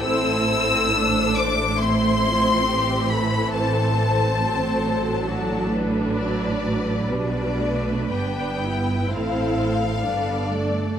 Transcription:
<<
  \new Staff \with { instrumentName = "Violin section" } { \time 4/4 \key d \dorian \tempo 4 = 67 e'''4. d'''8 c'''4. b''8 | a''2~ a''8 r4. | d''4 g''4 f''4. d''8 | }
  \new Staff \with { instrumentName = "Violin section" } { \time 4/4 \key d \dorian << { c''4 c''4 c''2 | c''2 a'4 d''4 | b'2 c''8 c''8 d''4 | } \\ { a'4 a'4 e'4 g'8 a'8~ | a'4 a'4 fis'8 b'4.~ | b'2 a'4 a'4 | } >> }
  \new Staff \with { instrumentName = "Viola section" } { \time 4/4 \key d \dorian << { e'4 d'4 c'2 | c'2 d'2 | d'4 d'8 e'4. d'4 | } \\ { c'8 c'8 a4 a8 f8 e4~ | e4 fis2 fis8 fis8 | g8 a8 b4 c'4 b8 a8 | } >> }
  \new Staff \with { instrumentName = "Cello section" } { \clef bass \time 4/4 \key d \dorian a,1 | a,1 | b,4 g,4 a,4 g,4 | }
  \new Staff \with { instrumentName = "Double bass section" } { \clef bass \time 4/4 \key d \dorian a,,1 | a,,1 | b,,4 g,,4 a,,4 g,,4 | }
>>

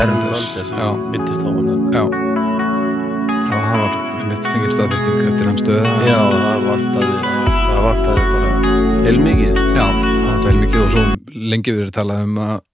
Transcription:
<<
  \new Staff \with { instrumentName = "Clean electric guitar" } { \time 4/4 \key fis \minor \tempo 4 = 129 e'4. fis'4 gis'4. | r8 fis'8 e'8 fis'4. gis'8 fis'8 | e'4. fis'4 gis'4. | r8 fis'8 e'8 fis'8 r4 gis'8 b'8 |
e'4. fis'4 gis'4. | r8 fis'8 e'8 fis'4. gis'8 fis'8 | }
  \new Staff \with { instrumentName = "Analog synth pad" } { \time 4/4 \key fis \minor << { fis'1~ | fis'1 | gis'1 | fis'1 |
fis'1~ | fis'1 | } \\ { <e a cis'>1~ | <e a cis'>1 | <b, gis b>1~ | <b, gis b>1 |
<e a cis'>1~ | <e a cis'>1 | } >> }
  \new Staff \with { instrumentName = "808-style bass" } { \clef bass \time 4/4 \key fis \minor r1 | r1 | r1 | r1 |
fis,,4. fis,,2~ fis,,8 | fis,,2~ fis,,8 fis,,4. | }
>>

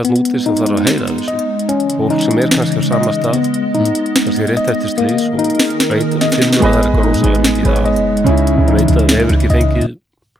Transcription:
<<
  \new Staff \with { instrumentName = "Felt piano" } { \time 4/4 \key gis \minor \tempo 4 = 146 r1 | r1 | r1 | r1 |
<gis gis' b' dis''>4~ <gis gis' b' dis''>16 r16 <gis gis' b' dis''>8. r16 <gis gis' b' cis''>4~ <gis gis' b' cis''>16 r16 | <cis cis' dis' e'>8 r16 <cis cis' dis' e'>4.~ <cis cis' dis' e'>16 r4. | }
  \new Staff \with { instrumentName = "Tine electric piano" } { \time 4/4 \key gis \minor b4 dis'2 dis''4 | cis'4 dis'2 dis''4 | b4 dis'2 dis''4 | ais4 dis'2 dis''4 |
b4 dis'2 dis''4 | cis'4 dis'2 dis''4 | }
  \new Staff \with { instrumentName = "Analog synth pad" } { \clef bass \time 4/4 \key gis \minor << { <b dis'>1 | <cis e dis''>1 | b1 | <dis gis' ais'>1 |
b1 | <cis e>1 | } \\ { gis1 | gis1~ | gis1 | r1 |
gis1~ | gis1 | } >> }
  \new Staff \with { instrumentName = "808-style bass" } { \clef bass \time 4/4 \key gis \minor r1 | r1 | r1 | r1 |
gis,,8 ais,,16 gis,,8 b,16 gis,,4 gis,,8. fis,,8. | cis,8. cis,8. cis,4 cis,8 cis,8. cis16 | }
  \new DrumStaff \with { instrumentName = "Drums" } \drummode { \time 4/4 hh16 hh16 hh8 hh16 hh16 hh16 hh16 <hh sn>16 hh16 hh16 hh16 hh16 hh8 hh16 | hh16 hh16 hh8 hh16 hh16 hh16 hh16 <hh sn>16 hh16 hh16 hh16 hh16 hh8 hh16 | hh16 hh16 hh8 hh16 hh16 hh16 hh16 <hh sn>16 hh16 hh16 hh16 hh16 hh8 hh16 | hh16 hh16 hh8 hh32 hh32 hh32 hh32 <hho sn>16 hh16 <hh sn>16 hh16 hh16 hh16 <hh sn>16 <hh sn>16 sn16 <hh sn>16 |
hh16 hh16 hh8 hh16 hh16 hh16 hh16 <hh sn>16 hh16 hh16 hh16 hh16 hh8 hh16 | hh16 hh16 hh8 hh16 hh16 hh16 hh16 <hh sn>16 hh16 hh16 hh16 hh16 hh8 hh16 | }
>>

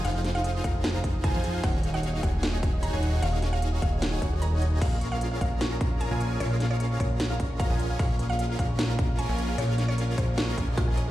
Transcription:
<<
  \new Staff \with { instrumentName = "Synth arpeggio sound" } { \time 4/4 \key bes \minor \tempo 4 = 151 aes'16 f''16 aes'16 f''16 ees'''16 ees'''16 aes'16 f''16 aes'16 f''16 ees'''16 ees'''16 aes'16 f''16 aes'16 f''16 | aes''16 aes''16 aes'16 ees''16 aes'16 ees''16 aes''16 aes''16 aes'16 ees''16 aes'16 ees''16 aes''16 aes''16 aes'16 ees''16 | aes'16 ees''16 aes''16 aes''16 aes'16 ees''16 aes'16 ees''16 aes''16 aes''16 aes'16 aes'16 bes'16 aes'16 des''16 aes'16 | aes'16 f''16 des'''16 des'''16 bes'16 f''16 aes'16 f''16 des'''16 des'''16 bes'16 f''16 aes'16 f''16 des'''16 des'''16 |
bes'16 f''16 aes'16 f''16 des'''16 des'''16 bes'16 f''16 aes'16 f''16 des'''16 des'''16 bes'16 f''16 aes'16 f''16 | des'''16 des'''16 bes'16 f''16 aes'16 f''16 des'''16 des'''16 bes'16 f''16 aes'16 f''16 des'''16 des'''16 bes'16 f''16 | aes'16 f''16 des'''16 des'''16 bes'16 f''16 aes'16 f''16 des'''16 des'''16 aes'16 f''16 aes'16 aes''16 des''16 aes'16 | }
  \new Staff \with { instrumentName = "Synth pluck" } { \time 4/4 \key bes \minor f''8 r16 f''8 r16 f''8 r4 aes''8 r8 | ges''8 r16 ges''8 r16 ges''8 r4 bes''8 r8 | f''8 r16 f''8 r16 f''8 r4 bes''8 r8 | f''8 r16 f''8 r16 f''8 r4 aes''8 r8 |
des''8 r16 des''8 r16 des''8 r4 f''8 r8 | f''8 r16 f''8 r16 f''8 r4 aes''8 r8 | des''8 r16 des''8 r16 c''8 r4 f'8 r8 | }
  \new Staff \with { instrumentName = "Supersaw synth" } { \time 4/4 \key bes \minor <ees' f' aes' c'' f''>4. <ees' aes' bes''>4.~ <ees' aes' bes''>16 <ees' f' aes' c'' aes''>8. | <ees' ges' aes' des'' f''>4. <aes' des'' aes''>4.~ <aes' des'' aes''>16 <ees' ges' aes' des'' ges''>8. | <ees' ges' aes' des'' f''>4. <ees' ges' aes' des'' aes''>4 <ees' ges' aes' des'' ges''>16 <ees' ges' aes' des'' ees''>4~ <ees' ges' aes' des'' ees''>16 | <des' f' aes' bes' f''>4. <des' f' aes' bes' bes''>4.~ <des' f' aes' bes' bes''>16 <des' f' aes' bes' aes''>8. |
<des' f' aes' bes' f''>4. <f' aes' bes' bes''>4.~ <f' aes' bes' bes''>16 <des' f' aes' bes' aes''>8. | <des' f' aes' bes' f''>4. <des' f' aes' bes''>4.~ <des' f' aes' bes''>16 <des' f' aes' bes' aes''>8. | <des' f' aes' bes' f''>4. aes'4 <des' f' aes' bes' aes''>16 <des' f' aes' bes' ees''>4~ <des' f' aes' bes' ees''>16 | }
  \new Staff \with { instrumentName = "Analog synth bass" } { \clef bass \time 4/4 \key bes \minor f,,4. f,,4.~ f,,16 f,8. | ees,,4. ees,,4.~ ees,,16 ees,,8. | ees,,4. ees,,4 ees,,16 ees,,4~ ees,,16 | bes,,4. bes,,4.~ bes,,16 bes,,8. |
bes,,4. bes,,4.~ bes,,16 bes,,8. | bes,,4. bes,,4.~ bes,,16 bes,,8. | bes,,4. bes,,4 bes,,16 bes,,4~ bes,,16 | }
  \new DrumStaff \with { instrumentName = "Drums" } \drummode { \time 4/4 <cymc hh>8 <hh sn>8 hh8 <hh bd>8 <hh sn>8 <hh bd>8 <hh bd>8 hh8 | <cymc hh bd>8 hh8 hh8 <hh bd>8 <hh sn>8 <hh bd>8 hh8 hh8 | <cymc hh>8 <hh sn>8 hh8 <hh bd>8 <hh sn>8 <hh bd>8 hh8 hh8 | <cymc hh bd>8 hh8 hh8 <hh bd>8 <hh sn>8 <hh bd>8 hh8 hh8 |
<cymc hh>8 <hh sn>8 hh8 <hh bd>8 <hh sn>8 <hh bd>8 <hh bd>8 hh8 | <cymc hh bd>8 hh8 hh8 <hh bd>8 <hh sn>8 <hh bd>8 hh8 hh8 | <cymc hh>8 <hh sn>8 hh8 <hh bd>8 <hh sn>8 <hh bd>8 <hh bd>8 hh8 | }
>>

